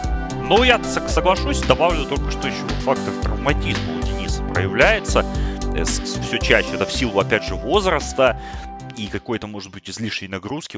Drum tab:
CC |--------|--------|--------|x-------|
HH |xxxoxxxo|xxxoxxxo|xxxoxxxx|xxxxxxxx|
CP |--x---x-|--x---x-|--x---x-|--------|
SD |--o---o-|--o---o-|--o---o-|--o---o-|
BD |o---o---|o---oo-o|o--oo---|o---oo-o|

CC |--------|
HH |xxxx----|
CP |--------|
SD |--o-----|
BD |o-------|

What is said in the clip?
Ну, я соглашусь, добавлю только, что еще вот фактор травматизма у Дениса проявляется э, все чаще, да, в силу, опять же, возраста и какой-то, может быть, излишней нагрузки.